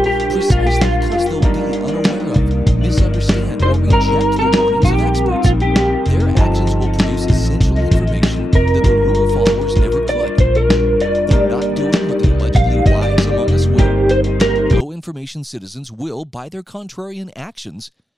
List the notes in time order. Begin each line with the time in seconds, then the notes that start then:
Already playing: A#1 G3 D4 F4 A#4
0.04 G4, closed hi-hat
0.20 closed hi-hat
0.33 D4 F4 A#4
0.49 A#1 G3 D4 F4 A#4, kick, closed hi-hat
0.64 D4 F4 G4 A#4, closed hi-hat
0.80 G3 D4 F4 A#4, snare, closed hi-hat
1.11 F1 G3 D4 F4 A#4, closed hi-hat
1.26 closed hi-hat
1.40 G1 F#3 G3 A#3 D4 D#4 A#4, kick, closed hi-hat
1.45 G3 A#4 D5
1.73 closed hi-hat
1.88 A#4 D5, closed hi-hat
1.92 D#4
2.04 G3 A#3 D#4 A#4 D5, snare, closed hi-hat
2.20 closed hi-hat
2.34 C2 A#3 D#4 A#4, kick, closed hi-hat
2.39 D5
2.51 closed hi-hat
2.67 A#1, kick, closed hi-hat
2.81 D#4 A#4 D5
2.97 G1 A#3 D#4 A#4 D5, kick, closed hi-hat
3.12 D#4 A#4 D5, closed hi-hat
3.28 G3 A#3 D#4 A#4 D5, snare, closed hi-hat
3.59 F1 A#3 D#4 A#4 C5 D5, closed hi-hat
3.74 closed hi-hat
3.87 G1 G3 C4 D4, kick, closed hi-hat
3.92 C4 D#4 A#4
3.97 D#4
4.21 closed hi-hat
4.36 C4 D#4 A#4, closed hi-hat
4.51 G3 C4 D#4 A#4, snare, closed hi-hat
4.68 closed hi-hat
4.82 A#1 G3 C4 D#4 G4, kick, closed hi-hat
4.86 A#4
4.99 closed hi-hat
5.15 closed hi-hat
5.28 C4 D#4 A#4
5.33 F4
5.44 A#1 G3 C4 D#4 F4 A#4, kick, closed hi-hat
5.60 C4 D#4 G4 A#4, closed hi-hat
5.75 G3 C4 D#4 A#4, snare, closed hi-hat
6.05 F1 G3 C4 D#4 A#4, closed hi-hat
6.20 closed hi-hat
6.35 G1 F3 G3 C4 D#4 F4 A4, kick, closed hi-hat
6.39 D#5 A5
6.67 closed hi-hat
6.82 A4 D#5, closed hi-hat
6.87 F4
6.99 G3 C4 F4 A4 D#5, snare, closed hi-hat
7.14 closed hi-hat
7.28 A1 C4 F4 A4, kick, closed hi-hat
7.33 D#5
7.45 closed hi-hat
7.61 C2, kick, closed hi-hat
7.76 F4 A4 D#5, snare, closed hi-hat
7.91 A1 C4 F4 A4 D#5, kick, closed hi-hat
8.06 F4 A4 D#5, closed hi-hat
8.21 G3 C4 F4 A4 D#5, snare, closed hi-hat
8.36 closed hi-hat
8.52 F1 C4 F4 A#4 D#5, kick, closed hi-hat
8.68 closed hi-hat
8.81 G1 G3 D4 F4, kick, closed hi-hat
8.86 A#4
9.15 closed hi-hat
9.29 D4 F4 A#4, closed hi-hat
9.45 G3 D4 F4 A#4, snare, closed hi-hat
9.61 closed hi-hat
9.76 A#1 G3 D4 F4 A#4, kick, closed hi-hat
9.92 closed hi-hat
10.08 D5, closed hi-hat
10.22 D4 F4 A#4
10.38 A#1 G3 D4 F4 A#4 C5, kick, closed hi-hat
10.53 D4 F4 A#4, closed hi-hat
10.68 G3 D4 F4 A#4, snare, closed hi-hat
10.99 F1 G3 D4 F4 D5, closed hi-hat
11.03 A#4
11.15 closed hi-hat
11.28 G1 G3 A#3 D4 D#4 G4, kick, closed hi-hat
11.32 A#4 D5
11.62 closed hi-hat
11.76 D#4 G4 D5, closed hi-hat
11.91 G3 A#3 D#4 G4 D5, snare, closed hi-hat
12.09 closed hi-hat
12.23 C2 A#3 D#4 G4 D5, kick, closed hi-hat
12.37 D#4 G4 D5, closed hi-hat
12.55 A#1 F5, kick, closed hi-hat
12.69 D#4 G4 D5
12.85 G1 A#3 D#4 G4 D5 D#5, kick, closed hi-hat
13.00 D#4 G4 D5, closed hi-hat
13.15 G3 A#3 D#4 G4 D5, snare, closed hi-hat
13.46 F1 A#3 D#4 G4 D5, closed hi-hat
13.62 closed hi-hat
13.76 G1 G3 A#3 C4 D#4 G4 C5, kick, closed hi-hat
13.81 A#4
14.09 C5, closed hi-hat
14.23 D#4 G4 C5, closed hi-hat
14.39 G3 A#3 D#4 G4 A#4 C5, snare, closed hi-hat
14.56 closed hi-hat
14.69 A#1 A#3 D#4 G4 C5, kick, closed hi-hat